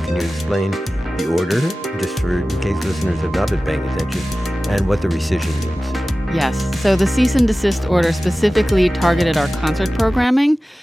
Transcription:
0.00 0.68 C4 loud
0.00 0.68 D#4 medium
0.00 0.68 G4 loud
0.00 0.68 A#4 loud
0.00 10.24 A#4 medium
0.00 10.24 D#5 medium
0.00 7.39 C6 medium
0.04 0.52 D#2 loud
0.04 0.20 C5 medium
0.04 snare soft
0.21 snare loud
0.21 closed hi-hat medium
0.40 closed hi-hat soft
0.54 0.66 G4 medium
0.72 0.84 C4 medium
0.72 0.85 D#4 medium
0.72 0.81 G4 medium
0.72 0.85 G4 medium
0.72 0.85 A#4 loud
0.72 snare medium
0.86 1.17 A#1 loud
0.86 1.03 C4 medium
0.86 1.03 D#4 medium
0.86 1.03 G4 medium
0.86 1.03 A#4 medium
0.86 kick loud
0.86 closed hi-hat medium
1.05 1.81 C4 medium
1.05 1.81 D#4 medium
1.05 1.81 G4 medium
1.05 1.81 A#4 loud
1.18 1.31 A#4 medium
1.18 open hi-hat medium
1.38 1.47 A#4 medium
1.38 snare soft
1.38 closed hi-hat soft
1.52 snare loud
1.52 closed hi-hat medium
1.70 closed hi-hat medium
1.84 3.29 C4 loud
1.84 3.29 D#4 loud
1.84 2.77 G4 loud
1.84 3.29 G4 medium
1.84 3.29 A#4 loud
1.84 closed hi-hat medium
2.03 closed hi-hat medium
2.17 2.65 C2 loud
2.17 kick loud
2.17 closed hi-hat medium
2.50 snare soft
2.50 open hi-hat medium
2.68 3.13 D#2 loud
2.82 snare loud
2.82 closed hi-hat medium
3.01 closed hi-hat soft
3.15 3.31 D#2 medium
3.33 3.96 C2 loud
3.33 3.46 C4 medium
3.33 3.46 D#4 medium
3.33 3.46 G4 medium
3.33 3.46 A#4 loud
3.33 snare medium
3.48 3.64 C4 medium
3.48 3.64 D#4 medium
3.48 3.64 G4 medium
3.48 3.64 A#4 medium
3.48 kick loud
3.48 closed hi-hat medium
3.67 4.42 C4 medium
3.67 4.42 D#4 medium
3.67 4.42 G4 medium
3.67 4.42 A#4 loud
3.99 4.29 C2 loud
3.99 closed hi-hat soft
4.13 snare loud
4.13 closed hi-hat medium
4.31 4.76 A#1 loud
4.31 closed hi-hat medium
4.46 5.90 C4 loud
4.46 5.90 D#4 loud
4.46 5.90 G4 loud
4.46 5.90 A#4 loud
4.46 closed hi-hat medium
4.64 closed hi-hat medium
4.78 5.27 D#2 loud
4.78 kick loud
4.78 closed hi-hat medium
5.11 snare soft
5.29 5.73 D#2 loud
5.43 snare loud
5.43 closed hi-hat medium
5.62 closed hi-hat soft
5.76 6.06 C2 loud
5.95 6.06 C4 medium
5.95 6.06 D#4 medium
5.95 6.06 G4 medium
5.95 6.07 A#4 loud
5.95 snare soft
6.08 6.71 C2 loud
6.08 6.24 C4 medium
6.08 6.24 D#4 medium
6.08 6.24 G4 medium
6.08 6.24 A#4 medium
6.08 kick loud
6.08 closed hi-hat medium
6.27 7.03 C4 medium
6.27 7.03 D#4 medium
6.27 7.03 G4 medium
6.27 7.03 A#4 loud
6.41 open hi-hat medium
6.60 snare soft
6.60 closed hi-hat soft
6.74 7.37 C2 loud
6.74 snare loud
6.74 closed hi-hat medium
6.99 closed hi-hat medium
7.06 8.51 C4 loud
7.06 8.51 D#4 medium
7.06 8.51 G4 medium
7.06 8.51 A#4 loud
7.25 closed hi-hat medium
7.39 7.87 C2 loud
7.39 10.24 G5 medium
7.39 kick loud
7.39 closed hi-hat medium
7.72 snare soft
7.72 open hi-hat medium
7.90 8.34 D#2 loud
8.04 snare loud
8.04 closed hi-hat medium
8.23 closed hi-hat soft
8.36 8.52 D#2 medium
8.55 9.18 C2 loud
8.55 8.67 C4 loud
8.55 8.67 D#4 medium
8.55 8.67 G4 medium
8.55 8.67 A#4 loud
8.55 snare soft
8.69 8.85 D#4 medium
8.69 8.85 G4 medium
8.69 8.85 A#4 medium
8.69 8.87 D#5 medium
8.69 kick loud
8.69 closed hi-hat medium
8.88 9.64 C4 medium
8.88 9.64 D#4 medium
8.88 9.64 G4 medium
8.88 9.64 A#4 loud
9.02 9.53 D#5 medium
9.02 open hi-hat medium
9.20 9.50 C2 medium
9.20 closed hi-hat soft
9.34 snare loud
9.34 closed hi-hat medium
9.53 9.97 A#1 loud
9.53 closed hi-hat medium
9.67 10.24 C4 loud
9.67 10.24 D#4 medium
9.67 10.24 G4 medium
9.67 10.24 A#4 loud
9.67 closed hi-hat medium
9.86 closed hi-hat medium
10.00 10.24 D#2 medium
10.00 kick loud
10.00 closed hi-hat medium

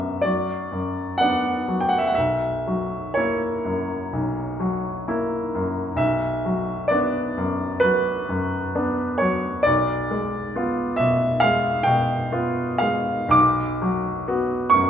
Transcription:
0.00 0.21 B1 soft
0.00 0.54 F#2 soft
0.00 0.25 F#3 soft
0.00 0.27 B3 soft
0.00 0.27 D4 soft
0.00 0.23 E5 medium
0.00 0.27 F#5 medium
0.22 1.01 F#3 soft
0.22 1.19 D5 medium
0.72 1.49 F#2 soft
1.18 1.65 B3 soft
1.18 1.65 D4 soft
1.18 1.79 F#5 medium
1.68 2.18 F#3 soft
1.80 1.90 G5 soft
1.89 1.99 F#5 medium
1.98 2.08 E5 medium
2.07 2.17 F#5 medium
2.14 4.08 B1 soft
2.14 3.15 E5 medium
2.67 3.45 F#3 soft
3.14 3.61 A#3 soft
3.14 3.61 E4 soft
3.14 5.06 C#5 medium
3.65 4.41 F#2 soft
4.13 5.94 B1 soft
4.60 5.36 F#3 soft
5.08 5.50 A#3 soft
5.08 5.51 E4 soft
5.55 6.00 F#2 soft
5.96 7.77 B1 soft
5.96 6.90 E5 medium
6.45 7.20 F#3 soft
6.88 7.33 B3 soft
6.88 7.34 D4 soft
6.88 7.81 D5 medium
7.37 8.10 F#2 soft
7.80 8.56 F#3 soft
7.80 9.20 B4 medium
8.29 9.03 F#2 soft
8.75 9.17 B3 soft
8.75 9.17 D4 soft
9.18 9.66 F#3 soft
9.18 9.65 C#5 medium
9.63 11.39 B1 soft
9.63 10.98 D5 medium
10.11 10.82 G#3 soft
10.56 10.96 B3 soft
10.56 10.96 F4 soft
10.96 11.70 B2 soft
10.96 11.42 E5 medium
11.40 12.14 G#3 soft
11.40 11.86 F5 medium
11.83 12.61 B2 soft
11.83 12.81 G5 medium
12.32 12.79 B3 soft
12.32 12.79 F4 soft
12.78 13.35 G#3 soft
12.78 13.33 F5 medium
13.28 14.89 B1 soft
13.28 14.71 D6 medium
13.82 14.55 F#3 soft
14.28 14.69 B3 soft
14.28 14.69 F#4 soft
14.70 14.89 F#2 soft
14.70 14.89 C#6 medium

